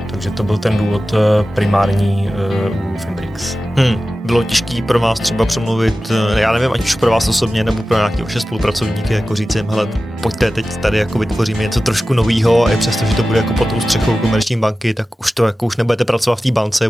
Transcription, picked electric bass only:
X:1
M:4/4
L:1/16
Q:1/4=133
K:Am
V:1 name="Picked electric bass" clef=bass
F,,,6 F,,, z A,,,2 z2 F,,,2 G,,, z | A,,,2 z2 G,,, z A,,2 E,,4 G,,,2 F,,,2- | F,,,6 F,,, z A,,,2 C,,2 B,,,2 A,,,2 | A,,,2 z2 G,,, z A,,2 E,,4 G,,,2 F,,,2- |
F,,,6 F,,, z A,,,2 z2 F,,,2 E,, z | A,,,2 z2 G,,, z A,,2 E,,4 G,,,2 F,,,2- | F,,,6 F,,, z A,,,2 z2 F,,,2 F,, z | A,,,2 z A,,,2 z E,,2 G,,,2 z A,,,2 z A,,,2 |]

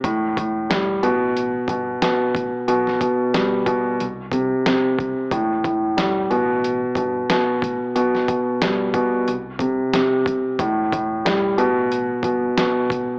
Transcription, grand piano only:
X:1
M:4/4
L:1/8
Q:"Swing 16ths" 1/4=91
K:Ador
V:1 name="Grand piano" clef=bass
A,, A,, G, B,,2 B,, B,,2 | B,, B,, G, B,, z C, C,2 | A,, A,, G, B,,2 B,, B,,2 | B,, B,, G, B,, z C, C,2 |
A,, A,, G, B,,2 B,, B,,2 |]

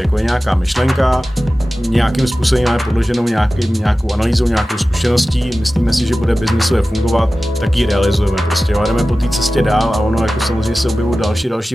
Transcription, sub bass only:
X:1
M:4/4
L:1/16
Q:"Swing 16ths" 1/4=126
K:C#m
V:1 name="Sub bass" clef=bass
C,,6 E,,4 G,,,6- | G,,,3 C,,6- C,, z3 F,,3 | C,,6- C,, z E,,4 G,,, z C,,2- | C,,4- C,, z E,,4 C,,6 |
C,,6 E,,4 G,,,6- | G,,,3 C,,6- C,, C,,4 E,, z |]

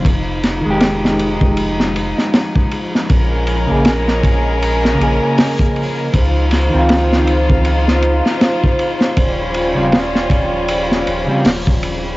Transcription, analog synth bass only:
X:1
M:4/4
L:1/16
Q:"Swing 16ths" 1/4=79
K:Fm
V:1 name="Analog synth bass" clef=bass
F,,,3 F,,,8 z4 z | B,,,3 B,,,6- B,,, B,,, z4 z | D,,3 D,,8 z4 z | E,,,3 E,,,6- E,,, E,,, z E,,,4 |]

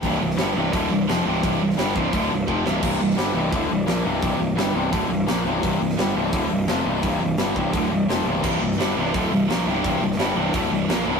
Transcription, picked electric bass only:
X:1
M:4/4
L:1/8
Q:1/4=171
K:Dblyd
V:1 name="Picked electric bass" clef=bass
C,,, C,,, G,,, C,,, =D,,, C,,, F,,, C,,, | C,,, C,,, G,,, C,,, =D,,, C,,, F,,, C,,, | C,,, C,,, G,,, C,,, =D,,, C,,, B,,, C,,, | C,,, C,,, G,,, C,,, =D,,, C,,, B,,, C,,, |
C,,, C,,, G,,, C,,, =D,,, C,,, F,,, C,,, | C,,, C,,, G,,, C,,, =D,,, C,,, F,,, C,,, | C,,, C,,, G,,, C,,, =D,,, C,,, B,,, C,,, | C,,, C,,, G,,, C,,, =D,,, C,,, B,,, C,,, |]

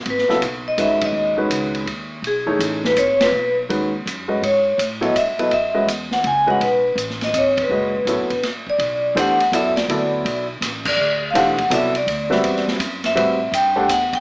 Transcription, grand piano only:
X:1
M:3/4
L:1/8
Q:"Swing" 1/4=165
K:G#phr
V:1 name="Grand piano"
z [C,F,B,EA] z2 [D,G,CFB]2- | [D,G,CFB] [D,G,CFB]3 z2 | z [E,A,DGc]3 z2 | z2 [D,G,CFB] z2 [G,CFBd] |
z3 [F,B,EAc] z [F,B,EAB] | z [G,CFBd] z3 [G,CFBd] | z6 | [G,CFBd] z [F,B,EAc] z3 |
[K:Bphr] z2 [E,A,DGc] z [F,B,EAd] z | [F,B,EAd]3 z3 | z2 [E,A,DGc] z [F,B,EAd] z | z [G,CFBe]3 z2 |
[G,CFBe] z2 [A,DGcf] z2 |]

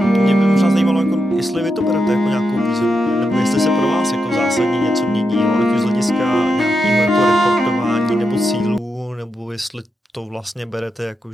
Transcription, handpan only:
X:1
M:7/8
L:1/8
Q:1/4=119
K:Fm
V:1 name="Handpan"
B,2 C C E F E | E F2 E F E A, | E F2 E F E A, | E F2 E F E A, |
E F2 E F E A, |]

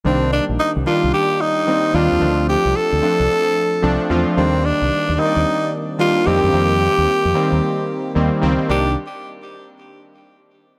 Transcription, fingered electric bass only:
X:1
M:4/4
L:1/16
Q:"Swing 16ths" 1/4=111
K:Cdor
V:1 name="Fingered electric bass" clef=bass
C,,3 B,,, z C,, z C,, z6 E,, E,, | D,,3 C,, z D,, z C,, z4 C,, z =E,, z | E,,3 C,, z E,, z E,, z6 F,, ^F,, | F,,3 E,, z F,, z E,, z4 E,, z _D,, z |
C,,2 z12 z2 |]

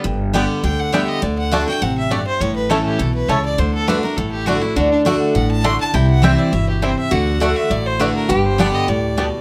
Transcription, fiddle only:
X:1
M:4/4
L:1/16
Q:1/4=204
K:G
V:1 name="Fiddle"
z8 g2 f2 e2 _e2 | d2 f2 a2 g2 f2 e2 d2 c2 | ^c2 B2 A2 G2 A2 B2 c2 d2 | c2 A2 B2 _B2 A2 G2 F2 E2 |
F2 D2 z4 f2 a2 c'2 a2 | g2 f2 e2 d2 e2 G2 c2 e2 | f6 e2 d2 c2 B2 _B2 | B2 c2 d2 _e2 d6- d z |]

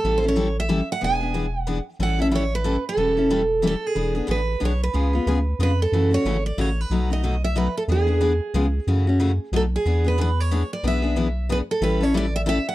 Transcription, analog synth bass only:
X:1
M:3/4
L:1/8
Q:"Swing" 1/4=183
K:Emix
V:1 name="Analog synth bass" clef=bass
A,,,6 | E,,,6 | A,,,6 | E,,,6 |
E,,,2 A,,,2 B,,,2 | C,,2 D,,2 ^E,,2 | F,,2 G,,,2 A,,,2 | B,,,6 |
E,,4 C,,2 | F,,4 B,,,2 | E,,6 | B,,,6 |
A,,,6 |]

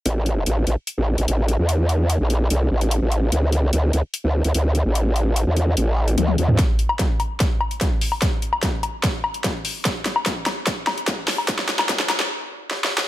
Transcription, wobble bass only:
X:1
M:4/4
L:1/16
Q:1/4=147
K:Aphr
V:1 name="Wobble bass" clef=bass
A,,,4 A,,,2 A,,, z2 A,,,2 A,,, A,,,3 E,,- | E,,4- E,, B,,,3 C,,2 A,,,3 A,,,3 | D,,4 D,,2 D,, z2 D,,2 D,, D,,3 A,,,- | A,,,4- A,,, E,,3 A,,,4 D,,2 E,,2 |
z16 | z16 | z16 | z16 |]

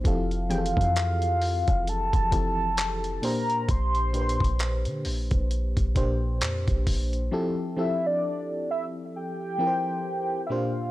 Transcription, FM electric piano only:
X:1
M:4/4
L:1/16
Q:"Swing 16ths" 1/4=66
K:F
V:1 name="FM electric piano"
[F,CEGA]2 [E,F,CG_A=A]4- [E,F,CG_A=A] z3 [F,CEGA]4 [B,,B,DGc]2- | [B,,B,DGc]2 [B,,B,DG=Bc]4- [_B,,B,DG=Bc] z3 [_B,,B,DGc]4 z2 | [F,CEGA]2 [F,CEGA]4- [F,CEGA] z3 [F,CEGBc]4 [B,,B,DGc]2 |]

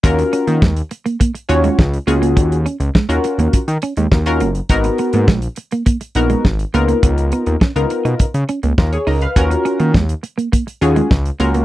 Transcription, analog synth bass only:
X:1
M:4/4
L:1/16
Q:1/4=103
K:Ebm
V:1 name="Analog synth bass" clef=bass
E,,2 z E, E,,2 z4 E,,2 D,,2 D,,2 | E,,3 D,, z E,, z E,, E, E, z E,, E,,2 G,,,2 | A,,,2 z A,, B,,,2 z4 B,,,2 A,,,2 D,,2 | D,,3 E,, z D,, z C, D, D, z D,, E,,2 D,,2 |
E,,2 z E, E,,2 z4 E,,2 D,,2 D,,2 |]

